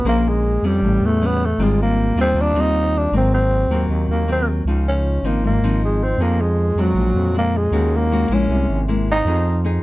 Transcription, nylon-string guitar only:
0.05 A#3 C#4 G#4 C5
0.64 G3 B3 C#4
0.84 A2
1.21 G3 B3 C#4
1.59 G#2 G3 C4 F4
2.17 G3 C4 F4
2.36 D#3
2.55 G3 C4 F4
3.13 G#2 F#3 A#3 C4
3.71 F#3 A#3 C4
3.90 D#3
4.28 F#3 A#3 C4
4.67 C#3 F3 D#4
5.24 F3 C4 D#4
5.44 G#2
5.64 F3 C4 D#4
6.20 F3 B3 D#4 G#4
6.78 F#3 G#3 D4
6.96 A#2
7.34 G#3 D4
7.72 D#3 G#3 C#4 F#4
8.12 G#3 C#4 F#4
8.31 G#3 A#3 E4
8.51 C3
8.88 G#3 A#3 E4
9.26 F3 B3 D#4 G#4
9.65 B3 D#4 G#4

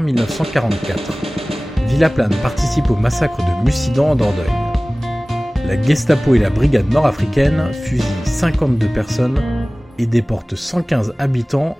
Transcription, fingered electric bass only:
1.77 A#1
2.18 A#2
2.58 A#1
2.99 A#1
3.40 F2
3.66 D2
4.07 A#1
4.48 A1
4.89 A#2
5.30 A#2
5.56 A#1
5.98 A#2
6.37 A#1
6.78 A#1
7.19 G2
7.45 F2
7.87 A#1
8.27 A#1
8.69 A#2
9.10 A#2
9.37 A#1

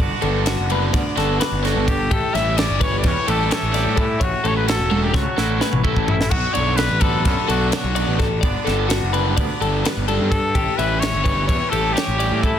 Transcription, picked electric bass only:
0.00 G1
0.23 G1
0.59 F#1
0.94 D2
1.17 G1
1.52 G1
1.76 G1
2.11 A1
2.34 A1
2.70 G1
3.05 E2
3.28 A1
3.63 A1
3.87 A2
4.21 A1
4.44 A1
4.79 E1
5.14 C#2
5.38 A1
5.73 A1
5.96 A1
6.32 B1
6.57 B1
6.91 A1
7.26 F#2
7.49 B1
7.84 B1
8.07 A1
8.43 G1
8.67 G1
9.03 F#1
9.38 D2
9.61 G1
9.97 G1
10.21 G2
10.56 A1
10.79 A1
11.14 G1
11.49 E2
11.73 A1
12.08 A1
12.32 A2

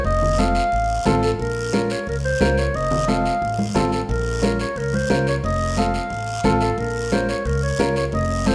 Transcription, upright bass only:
0.04 F1
0.72 A1
1.05 A1
1.39 A#1
2.07 C#2
2.41 C#2
2.74 F1
3.42 A1
3.75 A1
4.09 A#1
4.76 C#2
5.10 C#2
5.44 F1
6.11 A1
6.44 A1
6.78 A#1
7.45 C#2
7.79 C#2
8.13 F1

